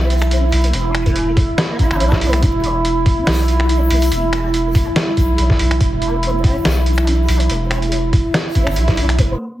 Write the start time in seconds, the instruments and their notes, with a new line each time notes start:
Already playing: sub bass B1, ambient pad E4
0.10 closed hi-hat
0.22 finger snap
0.31 closed hi-hat
0.52 sub bass B1, open hi-hat
0.64 closed hi-hat
0.73 sub bass E1, closed hi-hat
0.95 finger snap, closed hi-hat
1.06 kick, closed hi-hat
1.16 closed hi-hat
1.37 sub bass E1, kick, open hi-hat
1.58 finger snap, snare, closed hi-hat
1.79 sub bass A1, kick, closed hi-hat
1.91 sub bass G1, finger snap
2.00 sub bass B1, closed hi-hat
2.12 kick, snare
2.21 open hi-hat
2.33 finger snap, closed hi-hat
2.42 sub bass E1, kick, closed hi-hat
2.64 closed hi-hat
2.85 closed hi-hat
3.06 sub bass E1, kick, open hi-hat
3.27 sub bass B1, finger snap, snare, closed hi-hat
3.48 closed hi-hat
3.60 finger snap
3.69 closed hi-hat
3.90 sub bass B1, open hi-hat
4.02 closed hi-hat
4.12 sub bass E1, closed hi-hat
4.33 finger snap, closed hi-hat
4.54 closed hi-hat
4.75 sub bass E1, kick, open hi-hat
4.96 finger snap, snare, closed hi-hat
5.17 sub bass B1, kick, closed hi-hat
5.38 sub bass B1, closed hi-hat
5.50 kick, snare
5.59 sub bass B1, open hi-hat
5.71 finger snap, closed hi-hat
5.81 sub bass E1, kick, closed hi-hat
6.02 closed hi-hat
6.23 closed hi-hat
6.44 sub bass E1, kick, open hi-hat
6.65 sub bass B1, finger snap, snare, closed hi-hat
6.86 closed hi-hat
6.98 finger snap
7.07 closed hi-hat
7.28 sub bass B1, open hi-hat
7.40 closed hi-hat
7.50 sub bass E1, closed hi-hat
7.71 finger snap, closed hi-hat
7.82 closed hi-hat
7.92 closed hi-hat
8.13 sub bass E1, kick, open hi-hat
8.34 finger snap, snare, closed hi-hat, swell
8.55 sub bass A1, kick, closed hi-hat
8.67 sub bass G1, finger snap
8.76 sub bass B1, closed hi-hat
8.88 kick, snare, closed hi-hat
8.97 open hi-hat
9.09 finger snap, closed hi-hat
9.19 sub bass E1, ambient pad E4, kick, closed hi-hat